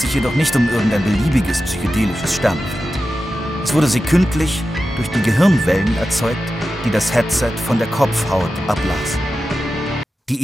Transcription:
0.01 distorted electric guitar F2 C3, clean electric guitar F2, lead electric guitar C6, kick, open hi-hat
0.05 fingered electric bass F1, distorted electric guitar F3
0.25 snare
0.41 fingered electric bass F1, clean electric guitar F3, lead electric guitar A5
0.77 fingered electric bass F1, clean electric guitar A3, lead electric guitar E5, snare, open hi-hat
1.13 fingered electric bass F1, clean electric guitar F4, lead electric guitar F5, kick
1.32 kick
1.48 fingered electric bass F1, clean electric guitar A3, lead electric guitar A5, kick, open hi-hat
1.86 fingered electric bass F2, clean electric guitar C4, lead electric guitar E5, kick
2.23 fingered electric bass F1, clean electric guitar A3, snare, open hi-hat
2.59 fingered electric bass G1, clean electric guitar F4
2.79 snare
2.95 fingered electric bass A1, distorted electric guitar A2 E3, clean electric guitar A2, kick, open hi-hat
2.99 distorted electric guitar A3
3.03 lead electric guitar D5
3.31 fingered electric bass C#2, clean electric guitar A3
3.68 fingered electric bass A1, clean electric guitar C#4, snare, open hi-hat
4.04 fingered electric bass A1, clean electric guitar A4, kick
4.23 kick
4.40 fingered electric bass A1, clean electric guitar C#4, kick, open hi-hat
4.76 fingered electric bass G1, clean electric guitar E4, lead electric guitar C#6, kick
5.12 fingered electric bass D2, clean electric guitar C#4, lead electric guitar A5, snare, open hi-hat
5.49 fingered electric bass A1, clean electric guitar A4, snare
5.69 floor tom
5.86 fingered electric bass A1, distorted electric guitar A2 E3 A3, tonewheel organ A3 E4 C#5, kick, crash
6.22 fingered electric bass A1, distorted electric guitar A2 E3 A3, crash
6.59 fingered electric bass A1, distorted electric guitar A2 E3 A3, snare, crash
6.97 fingered electric bass A1, distorted electric guitar A2 E3 A3, crash
7.32 fingered electric bass A1, distorted electric guitar A2 E3 A3, kick, snare
7.68 distorted electric guitar A2 E3 A3, fingered electric bass A2, high tom
8.04 fingered electric bass A1, distorted electric guitar A2 E3 A3, mid tom
8.22 mid tom
8.41 fingered electric bass C#2, distorted electric guitar A2 E3 A3, floor tom
8.58 floor tom
8.76 fingered electric bass D1, distorted electric guitar D2 A2 D3, tonewheel organ D3 A3 F#4, lead electric guitar D4 D5, kick, crash
9.13 fingered electric bass D1, distorted electric guitar D2 A2 D3, kick, crash
9.33 lead electric guitar C#4 C#5
9.49 fingered electric bass D1, distorted electric guitar D2 A2 D3, lead electric guitar D4 D5, snare, crash
9.86 fingered electric bass D1, distorted electric guitar D2 A2 D3, crash

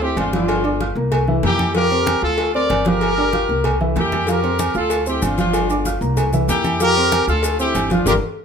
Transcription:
Already playing: upright bass D2
0.01 grand piano C4 C5 C6, horn section E4 G4, high conga
0.17 upright bass G1, horn section D4 F4, cowbell, high conga, low timbale, low agogo
0.33 grand piano F3 F4 F5, horn section D4 F4, cowbell, high conga
0.48 cowbell, high conga, low agogo
0.64 grand piano D4 D5 D6, high conga, low agogo
0.80 grand piano F4 F5 F6, cowbell, high conga
0.95 upright bass C2, grand piano A#3 A#4 A#5, high conga
1.12 cowbell, high conga, low conga, low agogo
1.28 grand piano E3 E4 E5, high conga
1.43 upright bass F2, grand piano A#3 A#4 A#5, horn section E4 G4, cowbell, high conga, low timbale, low agogo
1.59 high conga, low agogo
1.75 grand piano F3 F4 F5, horn section G4 A#4, cowbell, high conga, low agogo
1.91 grand piano C4 C5 C6, high conga, low agogo
2.06 cowbell, high conga, low agogo
2.22 upright bass D2, grand piano F4 F5 F6, horn section F4 A4
2.38 cowbell, high conga, low agogo
2.54 grand piano C4 C5 C6, horn section A#4 D5, high conga
2.70 upright bass G1, cowbell, high conga, low timbale, low agogo
2.85 grand piano F3 F4 F5, horn section G4 A#4, cowbell, high conga
3.01 cowbell, high conga, low agogo
3.17 grand piano D4 D5 D6, high conga, low agogo
3.33 grand piano F4 F5 F6, cowbell, high conga
3.49 upright bass C2, grand piano A#3 A#4 A#5, high conga
3.64 cowbell, high conga, low conga, low agogo
3.81 grand piano E3 E4 E5, high conga, high timbale
3.96 upright bass F2, grand piano A#3 A#4 A#5, horn section E4 G4, cowbell, high conga, low timbale, low agogo
4.12 high conga, low timbale, low agogo
4.27 grand piano F3 F4 F5, horn section G4 A#4, cowbell, high conga, low agogo, maracas
4.43 grand piano C4 C5 C6, high conga, low agogo
4.59 cowbell, high conga, low agogo, maracas
4.75 upright bass D2, grand piano F4 F5 F6, horn section F4 A4, maracas
4.90 cowbell, high conga, low agogo, maracas
5.06 grand piano C4 C5 C6, horn section E4 G4, high conga, maracas
5.22 upright bass G1, horn section D4 F4, cowbell, high conga, low agogo, maracas
5.38 grand piano F3 F4 F5, horn section D4 F4, cowbell, high conga, maracas
5.53 cowbell, high conga, low agogo, maracas
5.70 grand piano D4 D5 D6, high conga, low agogo, maracas
5.85 grand piano F4 F5 F6, cowbell, high conga, maracas
6.01 upright bass C2, grand piano A#3 A#4 A#5, high conga, maracas
6.17 cowbell, high conga, low conga, low agogo, maracas
6.33 grand piano E3 E4 E5, high conga, low conga, maracas
6.48 upright bass F2, grand piano A#3 A#4 A#5, horn section E4 G4, cowbell, high conga, low timbale, low agogo, maracas
6.64 high conga, low agogo, maracas
6.80 grand piano F3 F4 F5, horn section G4 A#4, cowbell, low agogo, maracas
6.96 grand piano C4 C5 C6, high conga, low agogo
7.11 cowbell, high conga, low agogo, maracas
7.27 upright bass D2, grand piano F4 F5 F6, horn section F4 A4, maracas
7.43 cowbell, high conga, low agogo, maracas
7.59 grand piano C4 C5 C6, horn section E4 G4, high conga, maracas
7.75 upright bass G1, cowbell, high conga, low agogo, maracas
7.90 grand piano F3 F4 F5, horn section D4 F4, cowbell, high conga, maracas
8.06 upright bass G1, horn section F4 G4 A#4, grand piano G4 A#4 D5, cowbell, high conga, high timbale, maracas

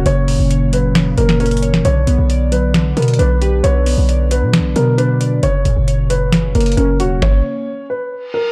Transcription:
Already playing: synth keys A#2 C#3 F#3 A#3 C#4 C#5
0.06 808-style bass F#1, synth keys C#3, grand piano C#5, closed hi-hat
0.28 synth keys A#2, open hi-hat
0.39 808-style bass F#1
0.51 synth keys C#5, closed hi-hat
0.73 synth keys F#3, grand piano B4, closed hi-hat
0.95 synth keys C#3, snare, closed hi-hat
1.18 808-style bass F#1, synth keys A#3, grand piano A#4, closed hi-hat
1.29 snare
1.40 synth keys C#4, grand piano A#4, closed hi-hat
1.46 closed hi-hat
1.51 closed hi-hat
1.57 closed hi-hat
1.62 synth keys C#5, closed hi-hat
1.74 snare
1.85 808-style bass B1, synth keys D3, grand piano C#5, closed hi-hat
2.07 808-style bass B1, synth keys B3, closed hi-hat
2.18 808-style bass B1
2.30 synth keys D5, closed hi-hat
2.52 synth keys F#3, grand piano B4, closed hi-hat
2.74 synth keys D3, snare, closed hi-hat
2.97 808-style bass B2, synth keys B3, grand piano A#4, closed hi-hat
3.02 closed hi-hat
3.08 closed hi-hat
3.14 closed hi-hat
3.19 808-style bass B1, synth keys D4, grand piano B4, closed hi-hat
3.41 grand piano G4, synth keys B4, closed hi-hat
3.64 808-style bass B1, synth keys D3, grand piano C#5, closed hi-hat
3.86 synth keys B3, open hi-hat
3.98 808-style bass B1
4.09 synth keys D5, closed hi-hat
4.31 synth keys F#3, grand piano B4, closed hi-hat
4.42 808-style bass B2
4.53 synth keys D3, snare, closed hi-hat
4.59 808-style bass B1
4.76 808-style bass B2, synth keys B3, grand piano A#4, closed hi-hat
4.98 synth keys D4, grand piano B4, closed hi-hat
5.21 synth keys D5, closed hi-hat
5.43 808-style bass F#1, synth keys C#3, grand piano C#5, closed hi-hat
5.65 808-style bass F#1, synth keys A#2, closed hi-hat
5.77 808-style bass F#1
5.88 synth keys C#5, closed hi-hat
6.10 synth keys F#3, grand piano B4, closed hi-hat
6.32 808-style bass G1, synth keys C#3, snare, closed hi-hat
6.44 808-style bass F#1
6.55 808-style bass F#1, synth keys A#3, grand piano A#4, closed hi-hat
6.61 closed hi-hat
6.66 closed hi-hat
6.72 closed hi-hat
6.77 808-style bass F#1, synth keys C#4, grand piano A#4, closed hi-hat
7.00 808-style bass E1, grand piano F#4, synth keys C#5, closed hi-hat
7.22 grand piano C#5, kick, snare
7.90 grand piano B4
8.12 reverse cymbal
8.34 grand piano A#4

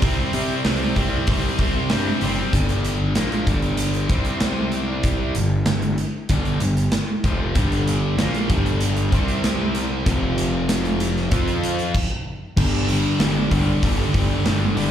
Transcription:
0.02 picked electric bass C2, distorted electric guitar C3 G3 C4, kick, open hi-hat
0.33 picked electric bass C3, distorted electric guitar C3 G3 C4, open hi-hat
0.65 picked electric bass C2, distorted electric guitar C3 G3 C4, snare, open hi-hat
0.96 picked electric bass C2, distorted electric guitar C3 G3 C4, kick, open hi-hat
1.27 picked electric bass C2, distorted electric guitar C3 G3 C4, kick, open hi-hat
1.58 picked electric bass C2, distorted electric guitar C3 G3 C4, kick, open hi-hat
1.90 picked electric bass G2, distorted electric guitar C3 G3 C4, snare, open hi-hat
2.21 picked electric bass F#1, distorted electric guitar C3 G3 C4, open hi-hat
2.53 picked electric bass G1, distorted electric guitar G2 D3 G3, kick, closed hi-hat
2.69 closed hi-hat
2.85 closed hi-hat
3.15 picked electric bass A#1, distorted electric guitar A#2 F3 A#3, snare, closed hi-hat
3.32 closed hi-hat
3.47 picked electric bass G1, distorted electric guitar G2 D3 G3, kick, closed hi-hat
3.62 closed hi-hat
3.77 closed hi-hat
3.94 closed hi-hat
4.09 picked electric bass C2, distorted electric guitar C3 G3 C4, kick, closed hi-hat
4.25 closed hi-hat
4.40 snare, closed hi-hat
4.72 closed hi-hat
5.03 kick, closed hi-hat
5.35 picked electric bass G1, distorted electric guitar G2 D3, closed hi-hat
5.66 picked electric bass G1, distorted electric guitar G2 D3, snare, closed hi-hat
5.82 closed hi-hat
5.98 closed hi-hat
6.29 picked electric bass G1, distorted electric guitar G2 D3 G3, kick, closed hi-hat
6.45 closed hi-hat
6.60 picked electric bass G1, distorted electric guitar G2 D3, closed hi-hat
6.77 closed hi-hat
6.92 snare, closed hi-hat
7.24 picked electric bass F1, distorted electric guitar F2 C3 F3, kick, closed hi-hat
7.55 picked electric bass G1, distorted electric guitar G2 D3 G3, kick, closed hi-hat
7.72 closed hi-hat
7.87 closed hi-hat
8.17 picked electric bass A#1, distorted electric guitar A#2 F3 A#3, snare, closed hi-hat
8.35 closed hi-hat
8.50 picked electric bass G1, distorted electric guitar G2 D3 G3, kick, closed hi-hat
8.66 closed hi-hat
8.81 closed hi-hat
8.97 closed hi-hat
9.12 picked electric bass C2, distorted electric guitar C3 G3 C4, kick, closed hi-hat
9.28 closed hi-hat
9.44 snare, closed hi-hat
9.75 closed hi-hat
10.06 picked electric bass F1, distorted electric guitar F2 C3 F3, kick, closed hi-hat
10.38 closed hi-hat
10.69 snare, closed hi-hat
10.85 closed hi-hat
11.00 closed hi-hat
11.16 snare
11.31 picked electric bass F2, distorted electric guitar F3 C4 F4, kick, closed hi-hat
11.48 closed hi-hat
11.64 closed hi-hat
11.79 closed hi-hat
11.94 kick, crash
12.57 picked electric bass G1, distorted electric guitar G2 D3 G3, kick, crash
12.89 distorted electric guitar G2 D3 G3, open hi-hat
13.19 picked electric bass G1, distorted electric guitar G2 D3 G3, snare, open hi-hat
13.51 picked electric bass G1, distorted electric guitar G2 D3 G3, kick, open hi-hat
13.82 picked electric bass G1, distorted electric guitar G2 D3 G3, kick, open hi-hat
14.13 picked electric bass G1, distorted electric guitar G2 D3 G3, kick, open hi-hat
14.45 picked electric bass G1, distorted electric guitar G2 D3 G3, snare, open hi-hat
14.75 picked electric bass G1, distorted electric guitar G2 D3 G3, open hi-hat

